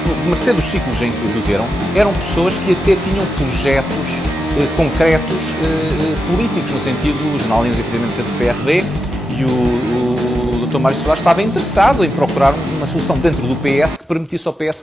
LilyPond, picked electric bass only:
\new Staff \with { instrumentName = "Picked electric bass" } { \clef bass \time 4/4 \key g \minor \tempo 4 = 172 ees,8 ees,8 ees,8 ees,8 ees,4 ees,8 ees,8 | f,,8 f,,8 f,,8 f,,8 f,,4 f,,8 f,,8 | f,,8 f,,8 f,,8 f,,8 f,,4 f,,8 f,,8 | ees,8 ees,8 ees,8 ees,8 ees,4 ees,8 ees,8 |
g,,8 g,,8 g,,8 g,,8 g,,4 g,,8 g,,8 | g,,8 g,,8 f,8 g,,8 g,,8 g,,8 g,,8 g,,8 | g,,8 g,,8 g,,8 g,,8 g,,8 d,8 g,,8 ees,8 | ees,8 c,8 ees,8 ees,8 ees,8 ees,8 g,8 d,8 |
d,8 d,8 d,8 d,8 d,8 a,8 d,8 f,,8 | f,,8 ees,8 f,,8 f,,8 f,,8 f,,8 a,,8 a,,8 | }